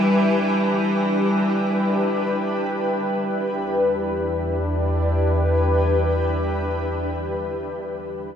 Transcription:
0.00 2.32 E3 medium
0.00 3.62 G3 medium
0.00 3.48 D4 medium
0.00 3.49 E4 medium
0.00 3.50 G4 medium
0.00 3.52 G4 medium
0.00 3.51 B4 medium
3.47 7.07 E2 medium
3.47 7.08 E3 medium
3.47 7.09 D4 medium
3.66 7.27 E4 medium
3.84 7.45 G4 medium
4.02 7.63 B4 medium

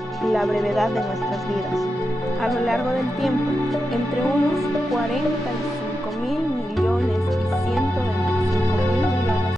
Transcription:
0.00 6.73 C3 medium
0.00 6.73 F#3 medium
0.00 6.72 A3 medium
0.00 0.21 F#4 medium
0.00 2.69 F#4 medium
0.00 0.46 A4 medium
0.00 6.72 A4 medium
0.00 0.71 C5 medium
0.00 0.97 F#5 medium
0.00 1.22 A5 medium
0.00 riser medium
0.21 0.45 F#4 medium
0.46 0.60 A4 medium
0.71 0.86 C5 medium
0.97 1.11 F#5 medium
1.22 1.36 A5 medium
1.72 1.96 F#4 medium
1.97 2.21 A4 medium
2.22 2.46 C5 medium
2.47 2.62 F#5 medium
2.73 6.72 D4 medium
2.73 2.97 D5 medium
3.23 3.47 D4 medium
3.49 3.63 F#4 medium
3.74 3.98 D5 medium
4.25 4.48 D4 medium
4.49 4.64 F#4 medium
4.75 4.99 D5 medium
5.25 5.49 D5 medium
6.76 9.56 F#2 medium
6.76 9.56 C3 medium
6.76 9.56 F#3 medium
6.76 9.56 A3 medium
6.76 9.56 F#4 medium
6.76 7.00 F#4 loud
6.76 9.56 A4 medium
7.02 7.26 A4 medium
7.27 7.51 C5 medium
7.52 7.67 F#5 medium
7.77 8.01 A5 medium
8.28 8.52 F#4 medium
8.53 8.67 A4 medium
8.78 8.93 C5 medium
9.03 9.18 F#5 medium
9.29 9.43 A5 medium

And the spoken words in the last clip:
la brevedad de nuestras vidas a lo largo del tiempo entre unos 45 mil millones y 125 mil millones